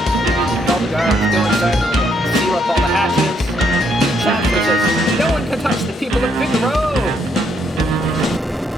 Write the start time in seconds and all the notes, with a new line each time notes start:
0.06 A#4, kick, tambourine
0.15 A#1 A#2, tambourine
0.25 F2 F3, kick, tambourine, crash
0.47 A#1 A#2, tambourine
0.57 A#1 A#2, tambourine
0.67 C#2 C#3, snare, tambourine, crash
0.77 A#1 A#2, tambourine
0.88 A#1 A#2, tambourine
0.99 C6, tambourine
1.06 G#2 B5
1.11 G#1, kick, tambourine, crash
1.22 A#5
1.32 tambourine
1.37 G#5
1.42 snare, tambourine
1.49 A#1 A#2 F5, snare, tambourine, crash
1.60 A#1 A#2
1.67 G#5
1.72 kick, tambourine
1.81 F5, tambourine
1.92 A#1 A#2, kick, tambourine, crash
1.97 D#5
2.03 A#1 A#2
2.11 A#4
2.25 A#1 A#2, tambourine
2.34 C#2 C#3, snare, tambourine, crash
2.45 A#1 A#2, tambourine
2.55 muted picked electric bass stroke, muted overdriven electric guitar stroke, tambourine
2.65 tambourine
2.75 F2 F3, kick, tambourine, crash
2.87 tambourine
2.96 tambourine
3.08 snare, tambourine
3.17 D#2 D#3, snare, tambourine, crash
3.28 muted overdriven electric guitar stroke, muted picked electric bass stroke
3.39 kick, tambourine
3.49 A#1 A#2, tambourine
3.59 F2 F3 A#5, kick, tambourine, crash
3.72 snare, tambourine
3.80 A#1 A#2 G#5, tambourine
3.90 A#1 A#2, tambourine
4.00 C#2 C#3, snare, tambourine, crash
4.12 A#1 A#2
4.22 G#2 G#3
4.32 F2 F3, tambourine
4.43 A#1 A#2, kick, tambourine, crash
4.48 C6
4.53 G#2 G#3, tambourine
4.63 A#5, tambourine
4.84 E2 E3, snare, tambourine
4.96 snare, tambourine
5.05 A#1 A#2, snare, tambourine
5.16 D#2 D#3, snare, tambourine
5.29 F1 F2, kick, open hi-hat
5.38 F1 F2
5.51 open hi-hat
5.59 F1 F2
5.69 G#1 G#2, snare, open hi-hat
5.80 F1 F2
5.90 muted overdriven electric guitar stroke, muted picked electric bass stroke, open hi-hat
6.12 C2 C3, kick, open hi-hat
6.34 open hi-hat
6.44 snare
6.54 A#1 A#2, snare, open hi-hat
6.65 muted overdriven electric guitar stroke, muted picked electric bass stroke
6.74 kick, open hi-hat
6.84 F1 F2
6.95 C2 C3, kick, open hi-hat
7.06 snare
7.14 F1 F2, open hi-hat
7.25 F1 F2
7.34 G#1 G#2, snare, open hi-hat
7.45 F1 F2
7.57 F1 F2, open hi-hat
7.78 D#2 D#3, kick, open hi-hat
8.02 open hi-hat
8.13 snare
8.20 F1 F2, snare, open hi-hat
8.29 F1 F2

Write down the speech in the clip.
And all the guards go inside the little and seal up all the hatches. And the Chancellor says, No one can touch the people of Figaro!